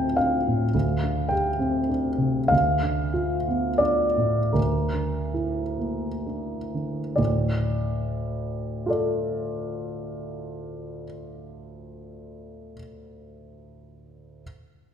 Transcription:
0.00 0.69 D2 soft
0.00 0.35 C4 soft
0.00 0.19 D4 soft
0.00 0.76 F4 soft
0.00 0.16 G5 medium
0.00 0.77 A5 medium
0.17 0.64 D4 soft
0.17 1.31 F5 medium
0.48 0.75 A2 soft
0.74 2.48 D2 soft
1.03 1.49 D4 soft
1.29 1.78 G4 soft
1.29 1.89 G5 medium
1.59 2.08 C4 soft
1.89 2.39 D4 soft
2.18 2.51 C3 soft
2.48 4.51 D2 soft
2.48 3.81 F5 medium
2.83 3.35 D4 soft
3.14 3.68 F4 soft
3.48 4.03 B3 soft
3.78 4.39 D4 soft
3.78 4.53 D5 medium
4.17 4.55 A2 soft
4.53 7.13 D2 soft
4.53 7.17 A#4 soft
4.93 5.61 D4 soft
5.34 6.07 E4 soft
5.78 6.55 A#3 soft
6.26 7.01 D4 soft
6.74 7.18 D3 soft
7.16 11.04 D2 soft
7.16 11.04 A2 soft
7.16 8.89 D5 soft
8.86 12.73 F4 soft
8.86 12.75 A4 soft
8.90 12.77 D5 soft

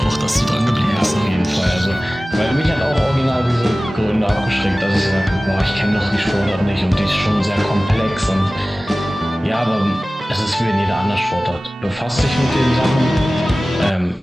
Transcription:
0.00 0.26 D2 medium
0.00 0.99 D3 medium
0.00 0.65 A3 medium
0.00 1.31 D4 medium
0.00 0.29 C5 medium
0.00 kick medium
0.31 0.98 F#4 medium
0.31 0.99 D5 medium
0.35 0.58 D2 medium
0.35 kick medium
0.35 open hi-hat soft
0.66 0.90 D2 medium
0.66 1.65 A3 medium
0.99 1.24 D2 medium
0.99 1.65 F#4 medium
0.99 1.27 C5 medium
0.99 snare loud
0.99 open hi-hat soft
1.32 1.56 D2 medium
1.32 1.65 D4 medium
1.63 2.12 E1 medium
1.63 3.29 E2 medium
1.63 2.12 F#5 medium
1.63 kick loud
1.63 open hi-hat soft
1.97 3.62 E3 medium
2.12 2.61 G5 loud
2.30 2.55 E1 medium
2.30 3.29 G3 medium
2.30 snare medium
2.30 open hi-hat soft
2.61 2.87 E1 medium
2.61 3.94 B3 medium
2.61 2.93 F#5 medium
2.61 kick medium
2.94 3.20 E1 medium
2.94 3.62 G4 medium
2.94 3.90 E5 medium
2.94 open hi-hat soft
2.98 kick medium
3.30 3.54 E1 medium
3.30 4.94 G3 medium
3.49 snare soft
3.62 3.87 E1 medium
3.62 5.59 G4 medium
3.62 snare loud
3.62 open hi-hat soft
3.96 4.19 E1 medium
3.96 4.28 B3 medium
4.29 4.75 C2 medium
4.29 5.93 C3 medium
4.29 4.75 G5 medium
4.29 kick loud
4.29 open hi-hat medium
4.61 6.25 D#3 medium
4.78 5.28 A5 loud
4.94 5.17 C2 loud
4.94 5.91 G3 medium
4.94 snare medium
4.94 open hi-hat soft
5.27 5.50 C2 medium
5.27 6.57 D#4 medium
5.27 5.58 G5 medium
5.27 kick medium
5.59 5.83 C2 medium
5.59 6.24 G4 medium
5.59 6.54 F#5 medium
5.59 kick medium
5.59 open hi-hat soft
5.92 6.15 C2 medium
5.92 6.91 G3 medium
6.11 snare soft
6.25 6.48 C2 medium
6.25 6.91 G4 medium
6.25 snare loud
6.25 open hi-hat soft
6.57 6.81 C2 medium
6.57 6.91 D#4 medium
6.91 7.38 G1 loud
6.91 8.55 G2 medium
6.91 7.40 D5 loud
6.91 kick loud
6.91 open hi-hat soft
7.24 8.88 G3 medium
7.40 7.89 C5 medium
7.56 7.79 G1 medium
7.56 8.54 A#3 medium
7.56 snare medium
7.56 open hi-hat soft
7.90 8.13 G1 medium
7.90 9.20 D4 medium
7.90 8.51 D5 loud
7.90 kick medium
8.22 8.46 G1 medium
8.22 8.87 G4 medium
8.22 kick medium
8.22 open hi-hat soft
8.52 8.79 G1 medium
8.52 9.54 A#3 medium
8.52 8.62 C5 medium
8.88 9.12 G1 medium
8.88 9.54 G4 medium
8.88 9.34 D5 medium
8.88 snare loud
8.88 open hi-hat soft
9.21 9.44 E2 medium
9.21 9.54 D4 medium
9.54 10.85 D3 medium
9.54 10.03 D5 medium
9.87 10.85 F#3 medium
10.04 10.19 C5 medium
10.20 10.85 A3 medium
10.20 10.54 B4 medium
10.52 10.85 D4 medium
10.52 11.47 A4 medium
10.86 12.17 B2 medium
11.19 12.17 A3 medium
11.52 12.17 F#4 medium
11.85 12.17 D#4 medium
12.16 12.81 E1 loud
12.16 12.47 E3 loud
12.16 13.91 G3 medium
12.16 12.48 G3 loud
12.16 13.91 B3 medium
12.16 12.50 B3 loud
12.16 12.49 B3 medium
12.16 12.50 E4 loud
12.16 13.91 B4 medium
12.16 kick loud
12.16 crash loud
12.16 crash medium
12.21 12.50 B4 medium
12.49 12.80 E3 medium
12.49 12.81 G3 medium
12.49 12.83 B3 medium
12.49 13.44 D#4 medium
12.49 12.83 E4 medium
12.49 13.52 D#5 medium
12.49 crash medium
12.66 12.81 G3 medium
12.66 12.82 B3 medium
12.66 12.81 E4 medium
12.66 snare soft
12.81 13.45 E1 loud
12.81 13.14 E3 loud
12.81 12.99 G3 loud
12.81 12.99 B3 loud
12.81 12.96 E4 loud
12.81 crash medium
12.85 snare loud
12.98 13.14 G3 medium
12.98 13.14 B3 medium
12.98 13.14 E4 medium
13.14 13.64 E3 medium
13.14 13.30 G3 medium
13.14 13.31 B3 medium
13.14 13.29 E4 medium
13.14 muted distorted electric guitar stroke soft
13.14 kick medium
13.14 crash medium
13.29 13.64 G3 medium
13.29 13.64 B3 medium
13.29 13.61 E4 medium
13.29 muted distorted electric guitar stroke medium
13.48 13.80 E1 loud
13.48 13.80 E3 loud
13.48 13.80 G3 loud
13.48 13.81 B3 loud
13.48 13.81 E4 loud
13.48 13.80 E4 medium
13.48 kick loud
13.48 crash medium
13.52 13.81 E5 medium
13.63 13.80 G3 medium
13.63 13.81 B3 medium
13.63 13.81 E4 medium
13.80 13.91 E1 loud
13.80 13.91 E3 medium
13.80 13.91 G3 medium
13.80 13.91 B3 medium
13.80 13.91 E4 medium
13.80 13.91 F#4 medium
13.80 13.91 F#5 medium
13.80 crash medium

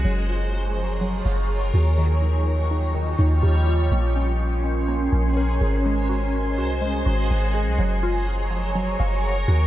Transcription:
0.00 1.94 G#4 medium
0.04 1.21 F#1 loud
0.04 3.88 F3 medium
0.04 1.96 F#3 medium
0.04 1.00 F#3 medium
0.04 1.96 A#4 medium
0.04 1.96 C#5 medium
0.04 1.96 A#5 medium
0.04 1.96 C#6 medium
0.29 1.74 F4 medium
0.76 1.98 F3 medium
1.01 1.98 F#3 medium
1.25 1.72 F#1 loud
1.25 1.98 F5 medium
1.50 1.98 F#5 medium
1.74 3.15 D#2 loud
1.74 1.98 F#4 medium
1.98 2.93 D#3 medium
1.98 3.90 G3 medium
1.98 3.90 F4 medium
1.98 3.90 C#5 medium
1.98 3.90 D#5 medium
1.98 3.90 G5 medium
1.98 3.90 C#6 medium
2.22 2.70 D#4 medium
2.71 3.17 D#4 medium
2.95 3.91 D#3 medium
3.19 3.42 D#2 loud
3.19 3.91 D#4 medium
3.43 3.90 D#2 loud
3.43 3.91 G4 medium
3.67 3.91 F4 medium
3.91 5.08 A#1 loud
3.91 7.75 G#3 medium
3.91 4.87 A#3 medium
3.91 5.83 C#4 medium
3.91 5.83 A#4 medium
3.91 7.75 C5 medium
3.91 7.75 G#5 medium
3.91 5.83 C6 medium
4.16 4.62 C#4 medium
4.64 5.11 C#4 medium
4.88 5.85 A#3 medium
5.12 5.59 A#1 loud
5.12 5.85 C#4 medium
5.37 5.85 A#4 medium
5.61 6.59 G#1 loud
5.61 5.85 G#4 medium
5.85 6.80 G#3 medium
5.85 7.77 F#4 medium
5.85 9.66 G#4 medium
5.85 7.77 D#5 medium
5.85 7.77 C6 medium
6.09 6.57 F#4 medium
6.58 7.04 C2 medium
6.58 7.04 F#4 medium
6.82 7.79 G#3 medium
7.05 7.29 G#1 loud
7.05 7.78 F#4 medium
7.30 7.68 G#1 loud
7.30 7.79 G#5 medium
7.54 7.79 G#4 medium
7.67 7.78 C2 loud
7.78 8.96 F#1 loud
7.78 9.66 F3 medium
7.78 8.74 F#3 medium
7.78 9.66 F#3 medium
7.78 9.66 A#4 medium
7.78 9.66 C#5 medium
7.78 9.66 A#5 medium
7.78 9.66 C#6 medium
8.03 9.48 F4 medium
8.51 9.66 F3 medium
8.75 9.66 F#3 medium
9.00 9.46 F#1 loud
9.00 9.66 F5 medium
9.24 9.66 F#5 medium
9.48 9.66 D#2 loud
9.48 9.66 F#4 medium

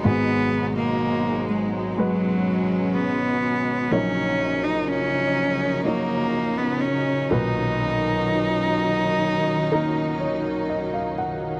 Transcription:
0.00 7.26 F#3 medium
0.00 3.87 G#3 medium
0.00 0.72 B3 medium
0.00 1.94 D#4 medium
0.04 3.88 G#1 medium
0.04 3.88 G#2 medium
0.04 3.88 B2 medium
0.04 1.88 G#3 medium
0.04 1.89 F#4 medium
0.04 1.89 G#4 medium
0.76 1.45 A#3 medium
1.48 1.68 G#3 medium
1.97 2.95 F#3 medium
1.97 3.82 G#3 medium
1.97 3.89 C#4 medium
1.97 3.82 F#4 medium
1.97 3.83 B4 medium
2.94 3.93 B3 medium
3.91 7.26 A#1 medium
3.91 7.27 A#2 medium
3.91 7.27 C#3 medium
3.91 5.75 F#3 medium
3.91 4.65 C#4 medium
3.91 11.60 C#4 medium
3.91 7.27 D#4 medium
3.91 5.76 D#4 medium
3.91 5.76 C#5 medium
4.64 4.89 D#4 medium
4.87 5.85 C#4 medium
5.85 7.30 F#3 medium
5.85 6.59 A#3 medium
5.85 7.30 D#4 soft
5.85 7.31 C#5 medium
6.58 6.82 B3 medium
6.81 7.31 C#4 medium
7.29 11.14 B1 soft
7.29 9.14 A#2 medium
7.29 11.14 B2 medium
7.29 11.60 D#3 medium
7.29 11.60 F#3 medium
7.29 10.69 D#4 medium
7.29 11.60 D#4 medium
7.29 9.15 D#4 medium
7.29 9.15 B4 medium
9.72 11.56 A#3 medium
9.72 11.56 D#4 medium
9.72 11.57 A#4 medium
10.20 10.65 C#5 medium
10.70 10.92 D#5 medium
10.94 11.16 F5 medium
11.18 11.60 F#5 medium

